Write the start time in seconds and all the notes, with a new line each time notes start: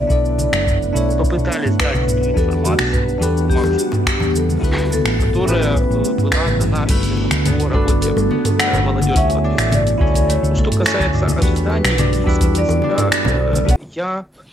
Already playing: D3 A3 B3 D4 E4 A4 B4 C#5
0.07 B1 D4 E4 A4 D5 F#5, kick, shaker
0.12 D5
0.25 shaker
0.39 high conga, shaker
0.52 F#1, finger snap, shaker
0.67 kick, mid tom, shaker
0.82 shaker
0.93 B1 D4 E4 A4, shaker
0.97 C#5
1.09 high bongo, shaker
1.24 kick, shaker
1.38 B1, shaker
1.52 shaker
1.66 mid tom, shaker
1.80 B4, finger snap, kick, shaker
1.94 B1, high conga, shaker
2.08 mid tom, shaker
2.23 shaker
2.34 E2 E3 G3 B3 D4 F#4 G4 A4, kick, shaker
2.39 B4
2.51 shaker
2.65 F#4, high bongo, high conga, shaker
2.79 B1, finger snap, shaker
2.93 B4, kick, mid tom, shaker
3.09 shaker
3.18 E2 D4 F#4 G4 A4
3.22 B4, shaker
3.37 shaker
3.50 G4, kick, shaker
3.64 E2, high bongo, shaker
3.78 F#4, shaker
3.92 mid tom, high bongo, shaker
4.06 G4, finger snap, kick, shaker
4.20 E2, low conga, shaker
4.34 A4, high conga, shaker
4.49 high conga, shaker
4.60 D2 D3 F#3 A3 E4 F#4 A4, kick, shaker
4.64 B4
4.78 shaker
4.90 A4, high conga, shaker
5.05 A1, finger snap, shaker
5.19 kick, mid tom, shaker
5.33 high conga, shaker
5.44 A1 C#4 E4 G4, shaker
5.49 B4
5.62 high bongo, shaker
5.76 C#3 G3 E4, kick, shaker
5.90 A1, shaker
6.05 shaker
6.18 mid tom, shaker
6.32 finger snap, kick, shaker
6.46 A1, high conga, shaker
6.60 mid tom, low conga, shaker
6.75 shaker
6.86 G1 D3 G3 A3 B3 D4 F#4 A4, kick, open hi-hat, crash, shaker
6.90 A3 B4
7.03 open hi-hat, shaker
7.17 high bongo
7.31 D2, finger snap, open hi-hat, shaker
7.45 B3, mid tom, open hi-hat, high conga, shaker
7.60 open hi-hat, shaker
7.71 G1 D4 F#4 A4, kick
7.76 B4
7.88 kick, open hi-hat, shaker
8.02 A4, open hi-hat, shaker
8.16 G1, high bongo, shaker
8.31 B3, high conga
8.45 mid tom, open hi-hat, high bongo, shaker
8.59 A3 F#5, finger snap, open hi-hat, shaker
8.73 G1, low conga, shaker
9.02 high conga, shaker
9.09 F#5
9.13 D2 E3 C#4 E4 F#4 A4 C#5 E5, kick, open hi-hat, shaker
9.30 open hi-hat, shaker
9.44 D4
9.58 A1, finger snap, open hi-hat, shaker
9.72 D5, mid tom, open hi-hat, high conga, shaker
9.87 open hi-hat, shaker
9.98 D2 C#4 E4 F#4 A4, kick
10.03 C#5
10.15 kick, open hi-hat, high bongo, shaker
10.29 A3 C#5, open hi-hat, shaker
10.43 D2, shaker
10.57 A4, kick, high conga
10.72 mid tom, open hi-hat, shaker
10.86 C#4, finger snap, open hi-hat, shaker
11.00 D2, kick, shaker
11.14 D4, mid tom
11.28 high conga, shaker
11.39 E2 G3 B3 D4 F#4 G4, kick, open hi-hat, shaker
11.44 B4
11.56 open hi-hat, shaker
11.70 B4, high bongo
11.84 B1, finger snap, open hi-hat, shaker
11.98 D4, mid tom, open hi-hat, high conga, shaker
12.13 open hi-hat, shaker
12.24 E2 D4 E4 F#4 G4, kick
12.28 B4
12.41 kick, open hi-hat, shaker
12.55 D5, open hi-hat, shaker
12.69 E2, high bongo, shaker
12.82 D4, high conga
12.98 mid tom, open hi-hat, high bongo, shaker
13.12 B3, finger snap, open hi-hat, shaker
13.25 B1, low conga, shaker
13.39 D3 F#3 A3
13.53 high conga, shaker
13.65 B1 B3 D4 F#4 A4, kick, open hi-hat
13.69 C#5 F#5, shaker